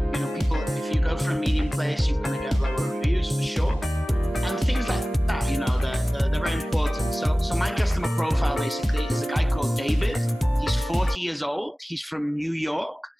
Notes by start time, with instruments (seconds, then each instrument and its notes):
Already playing: grand piano G#3 D#4 F4 C5
0.14 fingered electric bass C#3, clean electric guitar C#4 F4 C5, open hi-hat
0.40 fingered electric bass C#2, kick, snare
0.54 clean electric guitar C#4 F4 C5
0.66 fingered electric bass C#3, grand piano G#3 D#4 F4 C5, open hi-hat
0.93 fingered electric bass C#2, muted clean electric guitar stroke, kick
1.20 fingered electric bass C#3, open hi-hat
1.34 muted fingered electric bass stroke
1.46 fingered electric bass C#2, kick, snare
1.59 muted clean electric guitar stroke
1.72 fingered electric bass C#3, muted clean electric guitar stroke, open hi-hat
1.85 muted clean electric guitar stroke
1.98 fingered electric bass C#2, grand piano G#3 D#4 A#4 C5, kick
2.24 fingered electric bass C#3, clean electric guitar C#4 F4 C5, open hi-hat
2.39 muted fingered electric bass stroke
2.51 fingered electric bass C#2, kick, snare
2.64 clean electric guitar C#4 F4 C5
2.77 fingered electric bass C#3, grand piano G#3 D#4 F4 C5, open hi-hat
3.03 fingered electric bass C#2, muted clean electric guitar stroke, kick
3.30 fingered electric bass C#3, open hi-hat
3.44 muted fingered electric bass stroke
3.56 fingered electric bass C#2, kick, snare
3.69 muted clean electric guitar stroke
3.82 fingered electric bass D#2, clean electric guitar D#4 G4 D5, open hi-hat
4.08 fingered electric bass D#2, grand piano G3 A#3 F4 D5, kick, closed hi-hat, cabasa
4.23 cabasa
4.35 fingered electric bass A#1, clean electric guitar D#4 G4 D5, open hi-hat
4.49 closed hi-hat, cabasa
4.62 fingered electric bass D#2, kick, snare, closed hi-hat, cabasa
4.75 clean electric guitar D#4 G4 D5, closed hi-hat, cabasa
4.87 fingered electric bass A#1, grand piano G3 A#3 F4 D5, open hi-hat
5.02 closed hi-hat, cabasa
5.14 fingered electric bass D#2, muted clean electric guitar stroke, kick, closed hi-hat, cabasa
5.28 closed hi-hat, cabasa
5.41 fingered electric bass A#1, open hi-hat
5.54 muted fingered electric bass stroke, closed hi-hat, cabasa
5.67 fingered electric bass D#2, kick, snare, closed hi-hat, cabasa
5.80 muted clean electric guitar stroke, cabasa
5.93 fingered electric bass A#1, muted clean electric guitar stroke, open hi-hat
6.07 muted clean electric guitar stroke, closed hi-hat, cabasa
6.19 fingered electric bass D#2, grand piano G3 A#3 A#4 D5, kick, closed hi-hat, cabasa
6.34 cabasa
6.46 fingered electric bass A#1, clean electric guitar D#4 G4 D5, open hi-hat
6.60 closed hi-hat, cabasa
6.72 fingered electric bass D#2, kick, snare, closed hi-hat, cabasa
6.86 clean electric guitar D#4 G4 D5, closed hi-hat, cabasa
6.98 fingered electric bass A#1, grand piano G3 A#3 F4 D5, open hi-hat
7.13 closed hi-hat, cabasa
7.25 fingered electric bass D#2, muted clean electric guitar stroke, kick, closed hi-hat, cabasa
7.39 closed hi-hat, cabasa
7.52 fingered electric bass A#1, open hi-hat
7.65 muted fingered electric bass stroke, closed hi-hat, cabasa
7.78 fingered electric bass D#2, kick, snare, closed hi-hat, cabasa
7.91 muted clean electric guitar stroke, closed hi-hat, cabasa
8.04 fingered electric bass A#2, clean electric guitar A4 A#4 D5, open hi-hat
8.18 closed hi-hat, cabasa
8.30 fingered electric bass A#1, grand piano C4 D4 F4, kick, closed hi-hat, cabasa
8.45 cabasa
8.56 fingered electric bass A#2, clean electric guitar A4 A#4 D5, open hi-hat
8.71 closed hi-hat, cabasa
8.83 fingered electric bass A#1, kick, snare, closed hi-hat, cabasa
8.96 clean electric guitar A4 A#4 D5, closed hi-hat, cabasa
9.09 fingered electric bass A#2, grand piano C4 D4 F4, open hi-hat
9.24 closed hi-hat, cabasa
9.35 fingered electric bass A#1, muted clean electric guitar stroke, kick, closed hi-hat, cabasa
9.50 closed hi-hat, cabasa
9.62 fingered electric bass A#2, open hi-hat
9.76 muted fingered electric bass stroke, closed hi-hat, cabasa
9.88 fingered electric bass A#1, kick, snare, closed hi-hat, cabasa
10.01 muted clean electric guitar stroke, cabasa
10.14 fingered electric bass A#2, muted clean electric guitar stroke, open hi-hat
10.28 muted clean electric guitar stroke, closed hi-hat, cabasa
10.41 fingered electric bass A#1, grand piano C4 D4 A5, kick, closed hi-hat, cabasa
10.55 cabasa
10.67 fingered electric bass A#2, clean electric guitar A4 A#4 D5, kick, open hi-hat
10.82 muted fingered electric bass stroke, closed hi-hat, cabasa
10.94 fingered electric bass A#1, kick, snare, closed hi-hat, cabasa
11.07 clean electric guitar A4 A#4 D5, closed hi-hat, cabasa